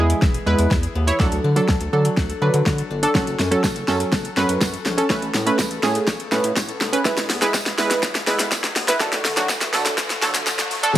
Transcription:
Already playing: E2 G#3 B3 E4 G#4 C#5 E5
0.00 G#4
0.10 E3, closed hi-hat
0.22 E1 E5, kick, snare
0.34 G#4, closed hi-hat
0.46 E2 G#3 B3 E4 B4
0.59 E2 E3, closed hi-hat
0.71 E2 E5, kick, snare
0.83 G#4, closed hi-hat
0.95 D#2 B3
1.07 E3 E4 C#5, closed hi-hat
1.20 D2 F#3 D4 A4 F#5, kick, snare
1.32 D2 A4, closed hi-hat
1.44 D3 D4
1.56 F#3 D4 A4, closed hi-hat
1.68 D2, kick, snare
1.81 D2 A4, closed hi-hat
1.93 D3 F#3 D4 A4
2.05 F#3, closed hi-hat
2.17 D2 F#5, kick, snare
2.30 A4, closed hi-hat
2.42 D3 F#3 D4 B4
2.54 D3 F#3, closed hi-hat
2.66 D3 F#5, kick, snare
2.78 A4, closed hi-hat
2.91 G1 D4
3.03 F#3 D4 A4, closed hi-hat
3.15 F#1 F#3 C#4 A4 F#5, kick, snare, riser
3.27 F#1 A4, closed hi-hat
3.39 F#2 C#4, snare, tambourine
3.51 F#3 C#4 A4, closed hi-hat
3.64 F#1, kick, snare, tambourine
3.76 F#1 A4, closed hi-hat
3.88 F#2 F#3 C#4 A4, snare, tambourine
4.00 F#3, closed hi-hat
4.12 F#1 F#5, kick, snare, tambourine
4.25 A4, closed hi-hat
4.36 F#2 F#3 C#4 B4, snare, tambourine
4.49 F#2 F#3, closed hi-hat
4.61 F#2 F#5, kick, snare, tambourine
4.73 A4, closed hi-hat
4.85 A#1 C#4, snare, tambourine
4.98 F#3 C#4 A4, closed hi-hat
5.10 A1 A3 C#4 B4 C#5, kick, snare, tambourine
5.22 A1 A4, closed hi-hat
5.34 A2 B3, snare, tambourine
5.46 C#3 A3 C#4 B4, closed hi-hat
5.59 A1, kick, snare, tambourine
5.71 A1 A4, closed hi-hat
5.83 A2 A3 B3 C#4 G#4, snare, tambourine
5.95 C#3, closed hi-hat
6.07 A1 C#5, kick, snare, tambourine
6.20 A4, closed hi-hat
6.32 A2 A3 B3 C#4 B4, snare, tambourine
6.44 A2 C#3, closed hi-hat
6.56 A2 C#5, kick, snare, tambourine
6.69 A4, closed hi-hat
6.81 F1 B3, snare, tambourine
6.93 C#3 C#4 B4, closed hi-hat
7.05 E1 G#3 E4 B4 E5, kick, snare, shaker
7.17 E1 G#4, snare, closed hi-hat, shaker
7.29 E2 B3, snare, open hi-hat, tambourine, shaker
7.42 E3 G#3 E4 B4, snare, closed hi-hat, shaker
7.54 E1, kick, snare, tambourine, shaker
7.66 E1 G#4, snare, closed hi-hat, shaker
7.78 E2 G#3 B3 E4 B4, snare, open hi-hat, tambourine, shaker
7.91 E3, snare, closed hi-hat, shaker
8.03 E1 E5, kick, snare, tambourine, shaker
8.15 G#4, snare, closed hi-hat, shaker
8.27 E2 G#3 B3 E4 B4, snare, open hi-hat, tambourine, shaker
8.39 E2 E3, snare, closed hi-hat, shaker
8.52 E2 E5, kick, snare, tambourine, shaker
8.64 G#4, snare, closed hi-hat, shaker
8.76 D#2 B3, snare, open hi-hat, tambourine, shaker
8.88 E3 E4 B4, snare, closed hi-hat, shaker
9.00 D2 F#3 D4 A4 D5, kick, snare, shaker
9.12 D2 F#4, snare, closed hi-hat, shaker
9.24 D3 A3, snare, open hi-hat, tambourine, shaker
9.37 D3 F#3 D4 F#4, snare, closed hi-hat, shaker
9.49 D2, kick, snare, tambourine, shaker
9.61 D2 F#4, snare, closed hi-hat, shaker
9.73 D3 F#3 A3 D4 A4, snare, open hi-hat, tambourine, shaker
9.86 D3, snare, closed hi-hat, shaker
9.98 D2 D5, kick, snare, tambourine, shaker
10.10 F#4, snare, closed hi-hat, shaker
10.22 D3 F#3 A3 D4 A4, snare, open hi-hat, tambourine, shaker
10.34 D3, snare, closed hi-hat, shaker
10.47 D3 D5, snare, tambourine, shaker
10.59 F#4, snare, closed hi-hat, shaker
10.71 G1 A3, open hi-hat, tambourine, shaker
10.83 D3 D4 A4, closed hi-hat, shaker

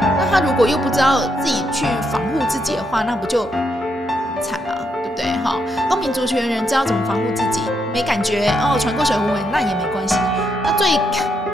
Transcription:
0.01 F#1 F#2 A5
0.17 C#5
0.32 C#4 F#5
0.48 A5
0.63 F#4
0.77 C#4 A5
0.93 C#3 F#5
1.08 G#5
1.22 F#5
1.38 C#4 A5
1.53 B3 F#5
1.68 A5
1.83 D2 F5
2.13 A4
2.40 A5
2.68 D5
2.97 F5
3.24 A4
3.52 F2 F5
3.81 A4
4.09 A5
4.36 D5
4.65 F5
4.94 A4
5.23 F2 F5
5.51 A4
5.77 A5
6.04 C5
6.31 F5
6.59 A4
6.85 A2 F5
7.12 A4
7.39 A5
7.66 C5
7.94 F5
8.21 A4
8.47 D2 F#5
8.75 A4
9.01 A5
9.28 D5
9.56 F#5
9.84 A4
10.11 B1 F#5
10.38 G#4
10.64 G#5
10.92 D5
11.19 F#5
11.46 G#4

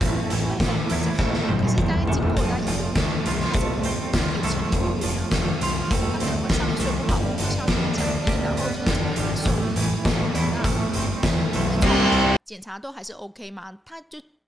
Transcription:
Already playing: E3 A3 C4
0.01 A1 A2, kick, closed hi-hat
0.30 A1 E3, closed hi-hat
0.60 A1 A3, kick, snare, closed hi-hat
0.90 E2 E4, closed hi-hat
1.19 A1 A3, kick, snare
1.34 snare
1.48 G1 C4, high tom
1.63 high tom
1.78 E2 E3, kick, mid tom
1.93 mid tom
2.07 E1 A3, floor tom
2.23 floor tom
2.36 F1 F3, kick, closed hi-hat
2.67 F1 F3, closed hi-hat
2.95 D2 A3, kick, snare, closed hi-hat
3.26 C2 F4, closed hi-hat
3.40 snare
3.54 C2 A3, kick, closed hi-hat
3.83 C4, closed hi-hat
4.13 D2 F3, kick, snare, closed hi-hat
4.43 C2 A3, closed hi-hat
4.72 F1, kick, closed hi-hat
5.01 F1 F3, closed hi-hat
5.31 F1 A3, kick, snare, closed hi-hat
5.61 C2 F4, closed hi-hat
5.91 F1 A3, kick, closed hi-hat
6.20 D2 C4, closed hi-hat
6.49 C2 F3, kick, snare, closed hi-hat
6.79 C2 A3, closed hi-hat
7.08 G1 G2, kick, closed hi-hat
7.38 G1 D3, closed hi-hat
7.68 F2 G3, kick, snare, closed hi-hat
7.98 D2 D4, closed hi-hat
8.27 D2 G3, kick, closed hi-hat
8.57 B3, closed hi-hat
8.87 F1 D3, kick, snare, closed hi-hat
9.16 G#1 G3, closed hi-hat
9.46 A1 A2, kick, closed hi-hat
9.76 A1 E3, closed hi-hat
10.05 A1 A3, kick, snare, closed hi-hat
10.35 E2 E4, closed hi-hat
10.64 A1 A3, kick, closed hi-hat
10.93 G1 C4, closed hi-hat
11.23 E2 E3, kick, snare, closed hi-hat
11.53 B1 A3, closed hi-hat
11.82 C2 C3 G3 C4, kick, crash
12.12 C2, ride

